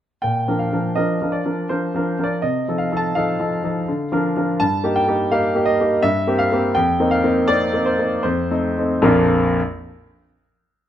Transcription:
grand piano
0.22 A#2 G5
0.48 F3 D4 A#4
0.59 F5
0.73 F3 D4 A#4
0.95 F3 D4 A#4 D#5
1.22 F3 D4 A#4
1.32 D5
1.45 F3 D4 A#4
1.69 F3 D4 A#4 C5
1.95 F3 D4 A#4
2.19 F3 D4 A#4
2.24 D5
2.42 C3 D#5
2.68 F3 D#4 A4
2.78 F5
2.92 F3 D#4 A4
2.97 A5
3.15 F3 D#4 A4 F5
3.40 F3 D#4 A4
3.64 F3 D#4 A4
3.88 D3
4.12 F3 D4 A#4
4.37 F3 D4 A#4
4.60 G2 A5
4.84 A#3 D#4 G4
4.96 G5
5.08 A#3 D#4 G4
5.31 A#3 D#4 G4 F5
5.55 A#3 D#4 G4
5.66 D#5
5.80 A#3 D#4 G4
6.03 G2 E5
6.27 A#3 C4 G4
6.39 F5
6.52 A#3 C4 G4
6.75 F2 G5
7.00 A#3 C4 D#4
7.11 F5
7.24 A#3 C4 D#4
7.48 A#3 C4 D#4 D5
7.74 A#3 C4 D#4
7.86 C5
7.99 A#3 C4 D#4
8.23 F2 C5
8.51 A3 C4 D#4
8.78 A3 C4 D#4
9.02 A#1 F2 F3 A#3 D4 F4 A#4

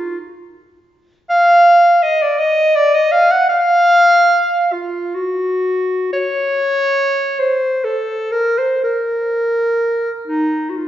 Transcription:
clarinet
Already playing: F4
1.29 F5
2.02 D#5
2.22 D5
2.39 D#5
2.75 D5
2.95 D#5
3.12 F5
3.32 F#5
3.49 F5
4.72 F4
5.15 F#4
6.13 C#5
7.39 C5
7.84 A4
8.31 A#4
8.58 C5
8.84 A#4
10.27 D#4
10.70 F#4
10.77 F4

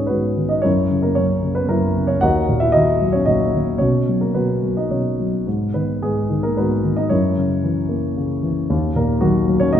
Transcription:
grand piano
Already playing: G#2 D#3 G#3 B3 C#4 G#4 B4 C#5
0.07 G#2 B3 F#4 B4
0.37 D#3
0.49 D#4 D#5
0.62 F#2 C#4 E4 A#4 C#5
0.90 C#3
1.03 A#3 A#4
1.15 F#2 C#4 A#4 C#5
1.42 C#3
1.55 B3 B4
1.68 F#2 A#3 E4 A#4
1.96 C#3
2.07 C#4 C#5
2.21 D#2 F#4 A#4 D#5 F#5
2.49 A#2
2.60 E4 E5
2.72 D#3 D#4 F#4 D#5
3.01 F#3
3.12 C#4 C#5
3.26 A#2 D#4 F#4 D#5
3.54 D#3
3.78 B2 C#4 F#4 C#5
4.08 F#3
4.21 A#3 A#4
4.34 B2 B3 F#4 B4
4.63 F#3
4.77 D#4 D#5
4.90 B2 C#4 F#4 C#5
5.19 F#3
5.47 G#2
5.74 D#3 B3 B4
6.02 G#2 G#3 B3 G#4
6.30 D#3
6.43 A#3 A#4
6.57 G#2 B3 F#4 B4
6.84 D#3
6.97 D#4 D#5
7.10 F#2 C#4 E4 A#4 C#5
7.37 C#3
7.63 E3
7.89 A#3
8.17 C#3
8.43 E3
8.70 D#2
8.96 A#2 A#3 A#4
9.21 D#3 F#3 A#3 F#4
9.48 F#3
9.60 C#4 C#5
9.73 A#2 D#4 F#4 D#5

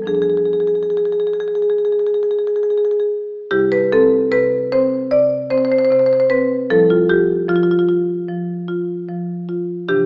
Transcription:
marimba
0.02 F2 F3 D4
0.07 G#4
0.15 G#4
0.22 G#4
0.29 G#4
0.37 G#4
0.46 G#4
0.53 G#4
0.60 G#4
0.67 G#4
0.75 G#4
0.83 G#4
0.90 G#4
0.97 G#4
1.05 G#4
1.12 G#4
1.20 G#4
1.27 G#4
1.33 G#4
1.40 G#4
1.48 G#4
1.55 G#4
1.62 G#4
1.70 G#4
1.78 G#4
1.85 G#4
1.92 G#4
1.99 G#4
2.07 G#4
2.14 G#4
2.23 G#4
2.31 G#4
2.39 G#4
2.47 G#4
2.56 G#4
2.63 G#4
2.70 G#4
2.78 G#4
2.85 G#4
2.91 G#4
3.00 G#4
3.51 C3 G3 E4 G4
3.72 B4
3.92 C4 A4
4.31 C3 B4
4.72 C4 C5
5.11 C3 D5
5.50 C4 C5
5.58 C5
5.65 C5
5.72 C5
5.78 C5
5.85 C5
5.90 C3 C5
6.00 C5
6.06 C5
6.13 C5
6.20 C5
6.30 C4 B4
6.70 F3 G3 E4 A4
6.90 F4
7.09 F4 G4
7.49 F3 F4
7.56 F4
7.63 F4
7.71 F4
7.79 F4
7.89 F4
8.28 F3
8.68 F4
9.08 F3
9.49 F4
9.88 C3 E3 D4 G4

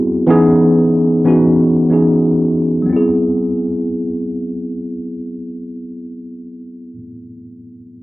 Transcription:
tine electric piano
Already playing: F#3 B3 C4 E4 F#4 G#4
0.27 E3 B3 C#4 D#4 G#4
1.24 E3 B3 C#4 D#4 F#4
1.89 E3 B3 C#4 D#4 G#4
2.82 F#3 B3
2.89 C4 E4
2.97 G#4

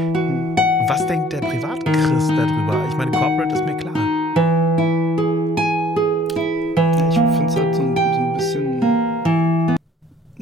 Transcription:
nylon-string guitar
Already playing: E3 E4
0.15 F#4
0.57 F#5
1.00 F#4
1.42 E4
1.86 D#3
2.29 D#4
2.72 F#4
3.13 F#5
3.55 F#4
3.95 D#4
4.36 E3
4.78 E4
5.18 G#4
5.57 G#5
5.96 G#4
6.36 E4
6.77 E3
7.16 A#3
7.56 G4
7.96 G5
8.39 G4
8.82 A#3
9.25 E3
9.68 B3

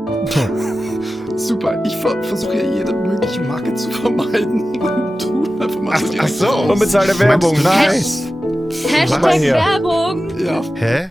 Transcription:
felt piano
Already playing: E3 A3 C#4 E4 C#5
0.07 A2 D5
0.49 A3 F#4
0.88 E4 F#4
1.28 A3 F#4
1.66 E3 E5
2.05 A3 F#4 B4
2.43 E4 F#4 C#5
2.85 A3 F#4
3.22 B2 B4
3.63 A3 F#4
4.02 D4 F#4
4.41 A3 F#4
4.81 F#3 D5 A5 D6
4.87 F#6
5.20 A3 F#4
5.59 D4 F#4
6.01 A3 F#4
6.40 B2 G#4
6.82 E3 E4
7.22 D4 E4
7.63 E3 E4
8.04 B3
8.42 E3 E4 A4
8.84 D4 E4 B4
9.25 E3 E4
9.65 A2 A4
10.06 E3 E4
10.47 C#4 E4
10.86 E3 E4

